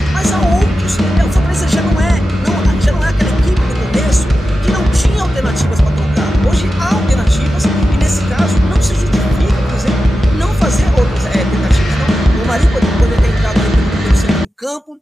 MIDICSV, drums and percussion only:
0, 0, Header, 1, 2, 480
1, 0, Start_track
1, 0, Tempo, 369458
1, 1755, Time_signature, 4, 2, 24, 8
1, 18771, End_track
2, 0, Start_track
2, 0, Title_t, "Drums"
2, 77, Note_on_c, 9, 51, 73
2, 207, Note_off_c, 9, 51, 0
2, 312, Note_on_c, 9, 51, 101
2, 321, Note_on_c, 9, 38, 116
2, 442, Note_off_c, 9, 51, 0
2, 451, Note_off_c, 9, 38, 0
2, 558, Note_on_c, 9, 36, 72
2, 565, Note_on_c, 9, 51, 65
2, 676, Note_off_c, 9, 36, 0
2, 676, Note_on_c, 9, 36, 73
2, 695, Note_off_c, 9, 51, 0
2, 799, Note_off_c, 9, 36, 0
2, 799, Note_on_c, 9, 36, 90
2, 804, Note_on_c, 9, 51, 100
2, 929, Note_off_c, 9, 36, 0
2, 934, Note_off_c, 9, 51, 0
2, 1035, Note_on_c, 9, 51, 77
2, 1165, Note_off_c, 9, 51, 0
2, 1282, Note_on_c, 9, 51, 102
2, 1291, Note_on_c, 9, 38, 109
2, 1412, Note_off_c, 9, 51, 0
2, 1421, Note_off_c, 9, 38, 0
2, 1517, Note_on_c, 9, 51, 68
2, 1520, Note_on_c, 9, 36, 81
2, 1647, Note_off_c, 9, 51, 0
2, 1650, Note_off_c, 9, 36, 0
2, 1763, Note_on_c, 9, 51, 86
2, 1764, Note_on_c, 9, 36, 106
2, 1893, Note_off_c, 9, 51, 0
2, 1894, Note_off_c, 9, 36, 0
2, 2003, Note_on_c, 9, 51, 75
2, 2133, Note_off_c, 9, 51, 0
2, 2237, Note_on_c, 9, 51, 96
2, 2246, Note_on_c, 9, 38, 116
2, 2367, Note_off_c, 9, 51, 0
2, 2376, Note_off_c, 9, 38, 0
2, 2488, Note_on_c, 9, 36, 71
2, 2492, Note_on_c, 9, 51, 68
2, 2608, Note_off_c, 9, 36, 0
2, 2608, Note_on_c, 9, 36, 76
2, 2622, Note_off_c, 9, 51, 0
2, 2728, Note_off_c, 9, 36, 0
2, 2728, Note_on_c, 9, 36, 97
2, 2728, Note_on_c, 9, 51, 87
2, 2858, Note_off_c, 9, 36, 0
2, 2858, Note_off_c, 9, 51, 0
2, 2981, Note_on_c, 9, 51, 71
2, 3111, Note_off_c, 9, 51, 0
2, 3207, Note_on_c, 9, 51, 86
2, 3216, Note_on_c, 9, 38, 105
2, 3335, Note_off_c, 9, 38, 0
2, 3335, Note_on_c, 9, 38, 36
2, 3337, Note_off_c, 9, 51, 0
2, 3438, Note_on_c, 9, 51, 63
2, 3446, Note_on_c, 9, 36, 84
2, 3465, Note_off_c, 9, 38, 0
2, 3568, Note_off_c, 9, 51, 0
2, 3576, Note_off_c, 9, 36, 0
2, 3681, Note_on_c, 9, 51, 85
2, 3686, Note_on_c, 9, 36, 106
2, 3811, Note_off_c, 9, 51, 0
2, 3816, Note_off_c, 9, 36, 0
2, 3917, Note_on_c, 9, 51, 70
2, 4047, Note_off_c, 9, 51, 0
2, 4163, Note_on_c, 9, 51, 94
2, 4172, Note_on_c, 9, 38, 115
2, 4293, Note_off_c, 9, 51, 0
2, 4302, Note_off_c, 9, 38, 0
2, 4398, Note_on_c, 9, 51, 63
2, 4403, Note_on_c, 9, 36, 69
2, 4524, Note_off_c, 9, 36, 0
2, 4524, Note_on_c, 9, 36, 71
2, 4528, Note_off_c, 9, 51, 0
2, 4630, Note_on_c, 9, 51, 94
2, 4642, Note_off_c, 9, 36, 0
2, 4642, Note_on_c, 9, 36, 89
2, 4760, Note_off_c, 9, 51, 0
2, 4771, Note_off_c, 9, 36, 0
2, 4874, Note_on_c, 9, 51, 75
2, 5004, Note_off_c, 9, 51, 0
2, 5112, Note_on_c, 9, 51, 104
2, 5121, Note_on_c, 9, 38, 110
2, 5242, Note_off_c, 9, 51, 0
2, 5250, Note_off_c, 9, 38, 0
2, 5250, Note_on_c, 9, 38, 34
2, 5360, Note_on_c, 9, 36, 85
2, 5361, Note_on_c, 9, 51, 64
2, 5380, Note_off_c, 9, 38, 0
2, 5490, Note_off_c, 9, 36, 0
2, 5491, Note_off_c, 9, 51, 0
2, 5584, Note_on_c, 9, 51, 100
2, 5596, Note_on_c, 9, 36, 105
2, 5714, Note_off_c, 9, 51, 0
2, 5726, Note_off_c, 9, 36, 0
2, 5826, Note_on_c, 9, 51, 73
2, 5956, Note_off_c, 9, 51, 0
2, 6072, Note_on_c, 9, 51, 104
2, 6082, Note_on_c, 9, 38, 107
2, 6202, Note_off_c, 9, 51, 0
2, 6211, Note_off_c, 9, 38, 0
2, 6317, Note_on_c, 9, 51, 63
2, 6319, Note_on_c, 9, 36, 68
2, 6438, Note_off_c, 9, 36, 0
2, 6438, Note_on_c, 9, 36, 81
2, 6447, Note_off_c, 9, 51, 0
2, 6562, Note_off_c, 9, 36, 0
2, 6562, Note_on_c, 9, 36, 99
2, 6562, Note_on_c, 9, 51, 83
2, 6692, Note_off_c, 9, 36, 0
2, 6692, Note_off_c, 9, 51, 0
2, 6816, Note_on_c, 9, 51, 68
2, 6946, Note_off_c, 9, 51, 0
2, 7060, Note_on_c, 9, 38, 61
2, 7190, Note_off_c, 9, 38, 0
2, 7285, Note_on_c, 9, 43, 91
2, 7415, Note_off_c, 9, 43, 0
2, 7526, Note_on_c, 9, 36, 107
2, 7526, Note_on_c, 9, 51, 90
2, 7656, Note_off_c, 9, 36, 0
2, 7656, Note_off_c, 9, 51, 0
2, 7766, Note_on_c, 9, 51, 68
2, 7896, Note_off_c, 9, 51, 0
2, 8010, Note_on_c, 9, 51, 98
2, 8019, Note_on_c, 9, 38, 111
2, 8139, Note_off_c, 9, 51, 0
2, 8149, Note_off_c, 9, 38, 0
2, 8247, Note_on_c, 9, 36, 77
2, 8249, Note_on_c, 9, 51, 57
2, 8364, Note_off_c, 9, 36, 0
2, 8364, Note_on_c, 9, 36, 83
2, 8379, Note_off_c, 9, 51, 0
2, 8481, Note_on_c, 9, 51, 101
2, 8483, Note_off_c, 9, 36, 0
2, 8483, Note_on_c, 9, 36, 97
2, 8611, Note_off_c, 9, 51, 0
2, 8613, Note_off_c, 9, 36, 0
2, 8725, Note_on_c, 9, 51, 74
2, 8855, Note_off_c, 9, 51, 0
2, 8973, Note_on_c, 9, 51, 90
2, 8983, Note_on_c, 9, 38, 115
2, 9102, Note_off_c, 9, 38, 0
2, 9102, Note_on_c, 9, 38, 35
2, 9103, Note_off_c, 9, 51, 0
2, 9207, Note_on_c, 9, 51, 67
2, 9208, Note_on_c, 9, 36, 80
2, 9216, Note_off_c, 9, 38, 0
2, 9216, Note_on_c, 9, 38, 31
2, 9337, Note_off_c, 9, 51, 0
2, 9338, Note_off_c, 9, 36, 0
2, 9346, Note_off_c, 9, 38, 0
2, 9443, Note_on_c, 9, 51, 100
2, 9446, Note_on_c, 9, 36, 110
2, 9573, Note_off_c, 9, 51, 0
2, 9576, Note_off_c, 9, 36, 0
2, 9690, Note_on_c, 9, 51, 78
2, 9820, Note_off_c, 9, 51, 0
2, 9923, Note_on_c, 9, 51, 105
2, 9932, Note_on_c, 9, 38, 112
2, 10053, Note_off_c, 9, 51, 0
2, 10062, Note_off_c, 9, 38, 0
2, 10167, Note_on_c, 9, 51, 70
2, 10170, Note_on_c, 9, 36, 77
2, 10291, Note_off_c, 9, 36, 0
2, 10291, Note_on_c, 9, 36, 70
2, 10297, Note_off_c, 9, 51, 0
2, 10401, Note_on_c, 9, 51, 91
2, 10410, Note_off_c, 9, 36, 0
2, 10410, Note_on_c, 9, 36, 101
2, 10531, Note_off_c, 9, 51, 0
2, 10540, Note_off_c, 9, 36, 0
2, 10656, Note_on_c, 9, 51, 75
2, 10786, Note_off_c, 9, 51, 0
2, 10892, Note_on_c, 9, 51, 96
2, 10901, Note_on_c, 9, 38, 104
2, 11022, Note_off_c, 9, 51, 0
2, 11031, Note_off_c, 9, 38, 0
2, 11135, Note_on_c, 9, 36, 85
2, 11142, Note_on_c, 9, 51, 66
2, 11265, Note_off_c, 9, 36, 0
2, 11272, Note_off_c, 9, 51, 0
2, 11376, Note_on_c, 9, 36, 112
2, 11378, Note_on_c, 9, 51, 92
2, 11506, Note_off_c, 9, 36, 0
2, 11508, Note_off_c, 9, 51, 0
2, 11624, Note_on_c, 9, 51, 66
2, 11754, Note_off_c, 9, 51, 0
2, 11859, Note_on_c, 9, 51, 89
2, 11868, Note_on_c, 9, 38, 109
2, 11989, Note_off_c, 9, 51, 0
2, 11998, Note_off_c, 9, 38, 0
2, 12099, Note_on_c, 9, 36, 76
2, 12112, Note_on_c, 9, 51, 64
2, 12219, Note_off_c, 9, 36, 0
2, 12219, Note_on_c, 9, 36, 79
2, 12242, Note_off_c, 9, 51, 0
2, 12338, Note_off_c, 9, 36, 0
2, 12338, Note_on_c, 9, 36, 98
2, 12344, Note_on_c, 9, 51, 94
2, 12468, Note_off_c, 9, 36, 0
2, 12474, Note_off_c, 9, 51, 0
2, 12592, Note_on_c, 9, 51, 68
2, 12722, Note_off_c, 9, 51, 0
2, 12826, Note_on_c, 9, 51, 91
2, 12835, Note_on_c, 9, 38, 101
2, 12956, Note_off_c, 9, 51, 0
2, 12965, Note_off_c, 9, 38, 0
2, 13057, Note_on_c, 9, 36, 77
2, 13063, Note_on_c, 9, 51, 66
2, 13072, Note_on_c, 9, 38, 32
2, 13187, Note_off_c, 9, 36, 0
2, 13193, Note_off_c, 9, 51, 0
2, 13202, Note_off_c, 9, 38, 0
2, 13296, Note_on_c, 9, 36, 108
2, 13300, Note_on_c, 9, 51, 95
2, 13426, Note_off_c, 9, 36, 0
2, 13430, Note_off_c, 9, 51, 0
2, 13544, Note_on_c, 9, 51, 71
2, 13674, Note_off_c, 9, 51, 0
2, 13787, Note_on_c, 9, 51, 104
2, 13796, Note_on_c, 9, 38, 105
2, 13917, Note_off_c, 9, 51, 0
2, 13926, Note_off_c, 9, 38, 0
2, 14017, Note_on_c, 9, 36, 71
2, 14031, Note_on_c, 9, 51, 74
2, 14138, Note_off_c, 9, 36, 0
2, 14138, Note_on_c, 9, 36, 74
2, 14161, Note_off_c, 9, 51, 0
2, 14257, Note_off_c, 9, 36, 0
2, 14257, Note_on_c, 9, 36, 100
2, 14265, Note_on_c, 9, 51, 94
2, 14387, Note_off_c, 9, 36, 0
2, 14395, Note_off_c, 9, 51, 0
2, 14500, Note_on_c, 9, 51, 77
2, 14630, Note_off_c, 9, 51, 0
2, 14731, Note_on_c, 9, 51, 98
2, 14740, Note_on_c, 9, 38, 108
2, 14861, Note_off_c, 9, 51, 0
2, 14866, Note_off_c, 9, 38, 0
2, 14866, Note_on_c, 9, 38, 34
2, 14980, Note_off_c, 9, 38, 0
2, 14980, Note_on_c, 9, 38, 57
2, 15110, Note_off_c, 9, 38, 0
2, 15209, Note_on_c, 9, 49, 120
2, 15209, Note_on_c, 9, 57, 84
2, 15211, Note_on_c, 9, 36, 114
2, 15339, Note_off_c, 9, 49, 0
2, 15339, Note_off_c, 9, 57, 0
2, 15341, Note_off_c, 9, 36, 0
2, 15455, Note_on_c, 9, 57, 66
2, 15585, Note_off_c, 9, 57, 0
2, 15695, Note_on_c, 9, 57, 97
2, 15704, Note_on_c, 9, 38, 113
2, 15825, Note_off_c, 9, 57, 0
2, 15834, Note_off_c, 9, 38, 0
2, 15922, Note_on_c, 9, 57, 61
2, 15928, Note_on_c, 9, 36, 86
2, 16052, Note_off_c, 9, 57, 0
2, 16058, Note_off_c, 9, 36, 0
2, 16163, Note_on_c, 9, 57, 88
2, 16293, Note_off_c, 9, 57, 0
2, 16402, Note_on_c, 9, 57, 69
2, 16409, Note_on_c, 9, 36, 99
2, 16532, Note_off_c, 9, 57, 0
2, 16539, Note_off_c, 9, 36, 0
2, 16651, Note_on_c, 9, 57, 79
2, 16660, Note_on_c, 9, 38, 105
2, 16781, Note_off_c, 9, 57, 0
2, 16790, Note_off_c, 9, 38, 0
2, 16884, Note_on_c, 9, 57, 69
2, 16888, Note_on_c, 9, 36, 90
2, 17014, Note_off_c, 9, 57, 0
2, 17018, Note_off_c, 9, 36, 0
2, 17023, Note_on_c, 9, 38, 35
2, 17126, Note_on_c, 9, 57, 91
2, 17129, Note_on_c, 9, 36, 109
2, 17153, Note_off_c, 9, 38, 0
2, 17256, Note_off_c, 9, 57, 0
2, 17259, Note_off_c, 9, 36, 0
2, 17370, Note_on_c, 9, 57, 75
2, 17500, Note_off_c, 9, 57, 0
2, 17610, Note_on_c, 9, 57, 106
2, 17619, Note_on_c, 9, 38, 127
2, 17740, Note_off_c, 9, 57, 0
2, 17749, Note_off_c, 9, 38, 0
2, 17847, Note_on_c, 9, 36, 80
2, 17854, Note_on_c, 9, 57, 67
2, 17977, Note_off_c, 9, 36, 0
2, 17984, Note_off_c, 9, 57, 0
2, 18085, Note_on_c, 9, 57, 90
2, 18215, Note_off_c, 9, 57, 0
2, 18326, Note_on_c, 9, 36, 95
2, 18331, Note_on_c, 9, 57, 70
2, 18456, Note_off_c, 9, 36, 0
2, 18461, Note_off_c, 9, 57, 0
2, 18558, Note_on_c, 9, 57, 91
2, 18567, Note_on_c, 9, 38, 123
2, 18688, Note_off_c, 9, 57, 0
2, 18697, Note_off_c, 9, 38, 0
2, 18771, End_track
0, 0, End_of_file